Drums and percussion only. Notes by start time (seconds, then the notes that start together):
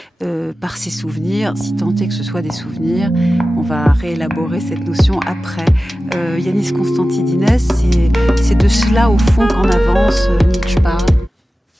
0.25 closed hi-hat
0.47 closed hi-hat
0.70 finger snap, closed hi-hat
1.15 closed hi-hat
1.52 closed hi-hat
1.61 finger snap, closed hi-hat
1.97 closed hi-hat
2.05 closed hi-hat
2.28 closed hi-hat
2.50 finger snap, closed hi-hat
2.95 closed hi-hat
3.32 closed hi-hat
3.40 finger snap, closed hi-hat
3.77 closed hi-hat
3.86 kick, closed hi-hat
4.08 closed hi-hat
4.31 finger snap, closed hi-hat
4.76 closed hi-hat
4.99 kick
5.13 closed hi-hat
5.22 finger snap, closed hi-hat
5.59 closed hi-hat
5.67 kick, closed hi-hat
5.89 closed hi-hat
6.12 finger snap, closed hi-hat
7.47 kick, closed hi-hat
7.70 closed hi-hat, low bongo
7.92 closed hi-hat
8.15 finger snap
8.29 low bongo
8.37 closed hi-hat
8.60 kick
8.74 closed hi-hat
8.83 finger snap, closed hi-hat
9.19 closed hi-hat
9.27 kick, closed hi-hat
9.50 closed hi-hat, low bongo
9.64 low bongo
9.72 closed hi-hat
10.08 low bongo
10.17 closed hi-hat
10.40 kick
10.54 closed hi-hat
10.63 finger snap, closed hi-hat
10.77 kick
10.99 closed hi-hat
11.08 kick, closed hi-hat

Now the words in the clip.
euh, par ses souvenirs, si tant est que ce soit des souvenirs. On va réélaborer cette notion après. Euh, Yanis Constantidines, c'est c'est de cela, au fond, qu'en avance euh, Nietzsche parle